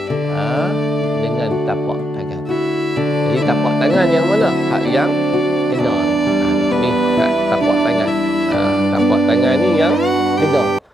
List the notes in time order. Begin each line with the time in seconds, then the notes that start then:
Already playing: B3 D4 G4
0.07 D3 D5
0.57 A3
1.03 D4
1.51 F#4
1.99 D4
2.47 E4 F#4 E5
2.96 D3 F#3 D4 C5 D5
3.36 E4 E5
3.42 A3 D4 D5
3.90 C4 E4 E5
4.41 F#4
4.85 C4 D4 D5
5.33 F#4
5.73 E4 E5
5.79 E2 G3 D4 E4 D5
6.27 G3
6.71 B3 D4 B4
7.17 E4
7.60 D4 D5
8.06 E4 E5
8.51 G2 D4 B4 D5
8.96 B3 D4 D5
9.45 D4
9.89 F#4 F#5
10.37 D4 G4 G5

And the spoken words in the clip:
ha, dengan tapak tangan. Jadi tapak tangan yang mana? Hak yang kena ni. Ha, ni, ni hak tapak tangan. Ha, tapak tangan ni yang kena.